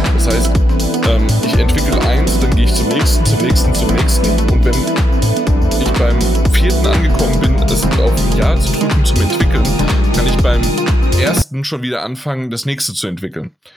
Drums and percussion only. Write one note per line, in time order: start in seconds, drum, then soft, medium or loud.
0.05 kick loud
0.05 snare loud
0.05 clap loud
0.05 closed hi-hat medium
0.05 tambourine soft
0.20 closed hi-hat soft
0.20 tambourine soft
0.30 closed hi-hat medium
0.30 open hi-hat loud
0.30 tambourine medium
0.30 high conga loud
0.30 low conga medium
0.45 closed hi-hat soft
0.45 closed hi-hat medium
0.45 tambourine soft
0.55 kick loud
0.55 closed hi-hat medium
0.55 tambourine soft
0.69 snare soft
0.69 tambourine soft
0.80 closed hi-hat medium
0.80 open hi-hat loud
0.80 tambourine medium
0.94 closed hi-hat medium
0.94 tambourine soft
1.04 kick loud
1.04 snare loud
1.04 clap loud
1.04 closed hi-hat medium
1.04 tambourine soft
1.19 tambourine soft
1.29 closed hi-hat medium
1.29 open hi-hat loud
1.29 tambourine medium
1.43 snare soft
1.43 closed hi-hat medium
1.43 tambourine soft
1.53 kick loud
1.53 closed hi-hat medium
1.53 tambourine soft
1.68 tambourine soft
1.78 closed hi-hat medium
1.78 open hi-hat loud
1.78 tambourine medium
1.78 high conga medium
1.92 closed hi-hat medium
1.92 tambourine soft
2.02 kick loud
2.02 snare loud
2.02 clap loud
2.02 closed hi-hat medium
2.02 tambourine soft
2.17 closed hi-hat soft
2.17 tambourine soft
2.27 closed hi-hat medium
2.27 open hi-hat loud
2.27 tambourine medium
2.27 high conga loud
2.27 low conga loud
2.42 closed hi-hat medium
2.42 tambourine soft
2.52 kick loud
2.52 closed hi-hat medium
2.52 tambourine soft
2.67 tambourine soft
2.76 closed hi-hat medium
2.76 open hi-hat loud
2.76 tambourine medium
2.91 closed hi-hat medium
2.91 tambourine soft
3.00 kick loud
3.00 snare loud
3.00 clap loud
3.00 closed hi-hat medium
3.00 tambourine soft
3.16 tambourine soft
3.25 closed hi-hat medium
3.25 open hi-hat loud
3.25 tambourine medium
3.40 closed hi-hat medium
3.40 tambourine soft
3.40 low conga medium
3.50 kick loud
3.50 closed hi-hat medium
3.50 tambourine soft
3.64 closed hi-hat soft
3.64 tambourine soft
3.74 closed hi-hat medium
3.74 open hi-hat loud
3.74 tambourine medium
3.74 high conga medium
3.89 closed hi-hat medium
3.89 tambourine soft
3.89 low conga medium
3.99 kick loud
3.99 snare loud
3.99 clap loud
3.99 closed hi-hat medium
3.99 tambourine soft
4.14 closed hi-hat soft
4.14 tambourine soft
4.23 closed hi-hat medium
4.23 open hi-hat loud
4.23 tambourine medium
4.23 high conga loud
4.23 low conga loud
4.38 closed hi-hat soft
4.38 closed hi-hat medium
4.38 tambourine soft
4.48 kick loud
4.48 closed hi-hat medium
4.48 tambourine soft
4.63 snare soft
4.63 tambourine soft
4.73 closed hi-hat medium
4.73 open hi-hat loud
4.73 tambourine medium
4.87 closed hi-hat medium
4.87 tambourine soft
4.97 kick loud
4.97 snare loud
4.97 clap loud
4.97 closed hi-hat medium
4.97 tambourine soft
5.12 tambourine soft
5.22 closed hi-hat medium
5.22 open hi-hat loud
5.22 tambourine medium
5.37 snare soft
5.37 closed hi-hat medium
5.37 tambourine soft
5.47 kick loud
5.47 closed hi-hat soft
5.47 closed hi-hat medium
5.47 tambourine soft
5.62 tambourine soft
5.71 closed hi-hat medium
5.71 open hi-hat loud
5.71 tambourine medium
5.71 high conga medium
5.86 closed hi-hat medium
5.86 tambourine soft
5.95 kick loud
5.95 snare loud
5.95 clap loud
5.95 closed hi-hat soft
5.95 closed hi-hat medium
5.95 tambourine soft
6.10 closed hi-hat soft
6.10 tambourine soft
6.20 closed hi-hat medium
6.20 open hi-hat loud
6.20 tambourine medium
6.20 high conga medium
6.20 low conga medium
6.35 closed hi-hat medium
6.35 tambourine soft
6.45 kick loud
6.45 closed hi-hat medium
6.45 tambourine soft
6.60 tambourine soft
6.70 closed hi-hat medium
6.70 open hi-hat loud
6.70 tambourine medium
6.84 closed hi-hat medium
6.84 tambourine soft
6.94 kick loud
6.94 snare loud
6.94 clap loud
6.94 closed hi-hat medium
6.94 closed hi-hat soft
6.94 tambourine soft
7.09 tambourine soft
7.19 closed hi-hat medium
7.19 open hi-hat loud
7.19 tambourine medium
7.33 closed hi-hat medium
7.33 tambourine soft
7.33 low conga loud
7.44 kick loud
7.44 closed hi-hat medium
7.44 closed hi-hat soft
7.44 tambourine soft
7.58 closed hi-hat soft
7.58 tambourine soft
7.68 closed hi-hat medium
7.68 open hi-hat loud
7.68 tambourine medium
7.68 high conga medium
7.83 closed hi-hat medium
7.83 tambourine soft
7.83 low conga medium
7.92 kick loud
7.92 snare loud
7.92 clap loud
7.92 closed hi-hat medium
7.92 tambourine soft
8.07 closed hi-hat soft
8.07 tambourine soft
8.17 closed hi-hat medium
8.17 open hi-hat loud
8.17 tambourine medium
8.17 high conga loud
8.17 low conga medium
8.32 closed hi-hat soft
8.32 closed hi-hat medium
8.32 tambourine soft
8.42 kick loud
8.42 closed hi-hat medium
8.42 closed hi-hat soft
8.42 tambourine soft
8.56 snare soft
8.56 tambourine soft
8.67 closed hi-hat medium
8.67 open hi-hat loud
8.67 tambourine medium
8.81 closed hi-hat medium
8.81 tambourine soft
8.91 kick loud
8.91 snare loud
8.91 clap loud
8.91 closed hi-hat medium
8.91 closed hi-hat soft
8.91 tambourine soft
9.06 tambourine soft
9.16 closed hi-hat medium
9.16 open hi-hat loud
9.16 tambourine medium
9.30 snare soft
9.30 closed hi-hat medium
9.30 tambourine soft
9.40 kick loud
9.40 closed hi-hat medium
9.40 tambourine soft
9.55 tambourine soft
9.65 closed hi-hat medium
9.65 open hi-hat loud
9.65 tambourine medium
9.65 high conga medium
9.79 closed hi-hat medium
9.79 tambourine soft
9.89 kick loud
9.89 snare loud
9.89 clap loud
9.89 closed hi-hat medium
9.89 tambourine soft
10.04 closed hi-hat soft
10.04 tambourine soft
10.13 closed hi-hat medium
10.13 open hi-hat loud
10.13 tambourine medium
10.13 high conga medium
10.13 low conga medium
10.28 closed hi-hat medium
10.28 tambourine soft
10.39 kick loud
10.39 closed hi-hat medium
10.39 tambourine soft
10.54 tambourine soft
10.63 closed hi-hat medium
10.63 open hi-hat loud
10.63 tambourine medium
10.78 closed hi-hat medium
10.78 tambourine soft
10.87 kick loud
10.87 snare loud
10.87 clap loud
10.87 closed hi-hat medium
10.87 tambourine soft
11.03 tambourine soft
11.12 closed hi-hat medium
11.12 open hi-hat loud
11.12 tambourine medium
11.26 closed hi-hat medium
11.26 tambourine soft
11.26 low conga medium
11.37 kick loud
11.37 closed hi-hat medium
11.37 tambourine soft